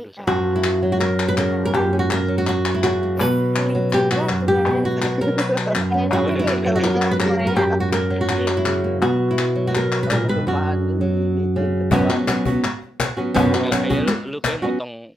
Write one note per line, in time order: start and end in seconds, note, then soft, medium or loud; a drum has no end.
0.27 1.73 F#2 medium
0.27 0.64 F#4 medium
0.56 1.01 E4 medium
0.64 0.91 F#4 medium
0.64 clap medium
0.83 1.77 F#3 medium
0.92 1.00 F#4 medium
1.00 1.28 A#4 medium
1.00 clap medium
1.19 clap medium
1.28 1.37 B4 medium
1.37 1.72 C#3 medium
1.37 1.64 A#4 medium
1.37 clap medium
1.65 1.74 A#4 medium
1.74 3.20 F#2 medium
1.74 1.99 G4 medium
1.93 2.74 C#4 soft
1.99 2.11 F#4 medium
2.11 2.38 A#4 loud
2.11 clap medium
2.28 3.74 F#3 soft
2.38 2.47 F#4 medium
2.47 2.82 F#4 medium
2.47 clap medium
2.65 clap medium
2.74 3.20 E4 medium
2.83 3.18 C#3 medium
2.83 3.20 F#4 medium
2.83 clap medium
3.03 3.19 A#3 soft
3.20 4.30 B2 medium
3.20 3.93 B4 loud
3.56 4.70 C#4 soft
3.56 clap medium
3.75 5.20 F#3 medium
3.93 4.11 G4 medium
3.93 clap medium
4.11 4.48 F#4 medium
4.11 clap medium
4.29 4.66 F#2 medium
4.29 clap medium
4.48 4.84 G4 medium
4.67 5.75 B2 medium
4.85 5.02 F#4 medium
5.02 5.21 F#4 medium
5.02 clap medium
5.21 6.12 F#3 medium
5.21 5.40 A#4 medium
5.38 6.12 B4 medium
5.38 clap medium
5.57 clap medium
5.75 6.10 F#2 medium
5.75 clap medium
5.94 6.12 C#4 soft
6.11 7.55 F#2 medium
6.11 6.65 F#3 soft
6.11 7.39 C#4 soft
6.11 6.47 F#4 medium
6.39 6.85 E4 medium
6.48 6.74 F#4 medium
6.48 clap medium
6.66 7.60 F#3 medium
6.76 6.84 F#4 medium
6.84 7.11 A#4 medium
6.84 clap medium
7.02 clap medium
7.11 7.20 B4 medium
7.20 7.55 C#3 medium
7.20 7.46 A#4 medium
7.20 clap medium
7.39 7.60 C#4 soft
7.47 7.56 A#4 medium
7.56 9.01 F#2 medium
7.56 7.80 G4 medium
7.80 7.92 F#4 medium
7.92 8.20 A#4 medium
7.92 clap medium
8.10 9.34 F#3 medium
8.21 8.29 F#4 medium
8.29 8.66 F#4 medium
8.29 clap medium
8.48 clap medium
8.57 9.02 E4 medium
8.65 8.99 C#3 medium
8.65 9.01 F#4 medium
8.65 clap medium
8.84 9.00 A#3 soft
9.02 10.47 B2 medium
9.02 9.38 F#4 medium
9.31 9.75 E4 medium
9.38 9.66 F#4 medium
9.38 clap medium
9.56 11.00 F#3 medium
9.67 9.75 F#4 medium
9.75 10.03 A#4 medium
9.75 clap medium
9.92 clap medium
10.03 10.11 B4 medium
10.10 10.28 A#2 medium
10.10 10.29 A#4 medium
10.10 clap medium
10.29 10.46 G2 medium
10.29 10.47 B4 medium
10.47 11.90 F#2 medium
10.47 11.92 F#4 medium
11.01 11.89 F#3 medium
11.56 11.90 C#3 medium
11.91 12.09 F#2 medium
11.91 12.09 B2 medium
11.91 12.09 F#3 medium
11.91 12.09 B3 loud
11.91 12.09 C#4 medium
11.91 12.08 F#4 loud
11.91 cajon bass loud
12.09 12.26 F#3 soft
12.09 12.27 B3 soft
12.09 12.27 C#4 medium
12.09 12.27 F#4 medium
12.09 cajon slap soft
12.09 clap medium
12.27 12.45 F#3 medium
12.27 12.45 B3 medium
12.27 12.45 C#4 medium
12.27 12.45 F#4 medium
12.27 cajon slap medium
12.27 clap medium
12.45 12.63 F#3 medium
12.45 12.63 B3 soft
12.45 12.63 C#4 medium
12.45 12.63 F#4 medium
12.45 cajon bass medium
12.64 muted nylon-string guitar stroke medium
12.64 clap medium
12.82 cajon slap soft
13.00 cajon slap loud
13.00 clap medium
13.17 13.34 F#3 soft
13.17 13.35 B3 soft
13.17 13.35 C#4 medium
13.17 13.35 F#4 medium
13.34 13.53 F#2 medium
13.34 13.53 B2 medium
13.34 13.53 F#3 medium
13.34 13.53 B3 medium
13.34 13.53 C#4 medium
13.34 13.52 F#4 loud
13.34 cajon bass loud
13.53 13.70 F#3 soft
13.53 13.71 B3 soft
13.53 13.71 C#4 medium
13.53 13.71 F#4 medium
13.53 cajon slap soft
13.53 clap medium
13.71 13.89 F#3 soft
13.71 13.89 B3 medium
13.71 13.89 C#4 medium
13.71 13.88 F#4 medium
13.71 cajon slap medium
13.71 clap medium
13.90 14.07 F#3 soft
13.90 14.07 B3 soft
13.90 14.07 C#4 medium
13.90 14.07 F#4 medium
13.90 cajon bass medium
14.08 muted nylon-string guitar stroke medium
14.08 cajon slap soft
14.08 clap medium
14.27 cajon slap soft
14.44 cajon slap loud
14.44 clap medium
14.62 14.80 F#3 soft
14.62 14.79 B3 soft
14.62 14.80 C#4 medium
14.62 14.80 F#4 medium